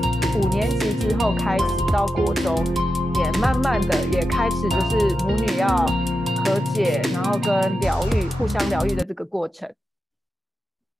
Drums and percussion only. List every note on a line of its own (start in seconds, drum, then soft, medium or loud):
0.03 closed hi-hat medium
0.13 closed hi-hat medium
0.23 finger snap medium
0.23 snare loud
0.23 closed hi-hat medium
0.32 closed hi-hat medium
0.43 closed hi-hat medium
0.52 closed hi-hat medium
0.62 open hi-hat medium
0.71 closed hi-hat medium
0.81 finger snap medium
0.81 snare loud
0.81 closed hi-hat medium
0.91 closed hi-hat medium
1.01 closed hi-hat medium
1.10 closed hi-hat medium
1.20 closed hi-hat medium
1.39 closed hi-hat medium
1.59 closed hi-hat medium
1.69 closed hi-hat medium
1.79 closed hi-hat medium
1.88 kick medium
1.88 closed hi-hat medium
1.98 closed hi-hat soft
2.08 closed hi-hat medium
2.27 closed hi-hat medium
2.37 finger snap medium
2.37 snare loud
2.37 closed hi-hat medium
2.47 closed hi-hat medium
2.57 closed hi-hat medium
2.66 closed hi-hat medium
2.76 closed hi-hat medium
2.95 closed hi-hat medium
3.15 closed hi-hat medium
3.25 closed hi-hat medium
3.34 finger snap medium
3.34 snare loud
3.34 closed hi-hat medium
3.44 kick loud
3.44 closed hi-hat medium
3.54 closed hi-hat soft
3.64 closed hi-hat medium
3.82 closed hi-hat medium
3.93 finger snap medium
3.93 snare loud
3.93 closed hi-hat medium
4.03 closed hi-hat medium
4.13 closed hi-hat medium
4.22 closed hi-hat medium
4.32 closed hi-hat medium
4.51 closed hi-hat medium
4.71 closed hi-hat medium
4.81 closed hi-hat medium
4.90 closed hi-hat medium
5.00 closed hi-hat medium
5.10 closed hi-hat soft
5.19 closed hi-hat medium
5.38 closed hi-hat medium
5.48 finger snap medium
5.48 snare loud
5.48 closed hi-hat medium
5.58 closed hi-hat medium
5.69 closed hi-hat medium
5.77 closed hi-hat medium
5.88 closed hi-hat medium
6.07 closed hi-hat medium
6.26 closed hi-hat medium
6.36 closed hi-hat medium
6.46 finger snap medium
6.46 snare loud
6.46 closed hi-hat medium
6.56 closed hi-hat medium
6.66 closed hi-hat medium
6.75 closed hi-hat medium
6.85 open hi-hat medium
6.94 closed hi-hat medium
7.04 finger snap medium
7.04 snare loud
7.04 closed hi-hat medium
7.14 closed hi-hat medium
7.24 closed hi-hat medium
7.33 closed hi-hat medium
7.43 closed hi-hat medium
7.63 closed hi-hat medium
7.82 closed hi-hat medium
7.92 closed hi-hat medium
8.02 closed hi-hat medium
8.12 kick loud
8.12 closed hi-hat medium
8.21 closed hi-hat soft
8.31 closed hi-hat medium
8.50 closed hi-hat medium
8.60 finger snap medium
8.60 snare loud
8.60 closed hi-hat medium
8.70 closed hi-hat medium
8.80 closed hi-hat medium
8.89 closed hi-hat medium
8.99 closed hi-hat medium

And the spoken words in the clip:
五年级之后开始，到国中，也慢慢的也开始就是母女要和解，然后跟疗愈互相疗愈的这个过程。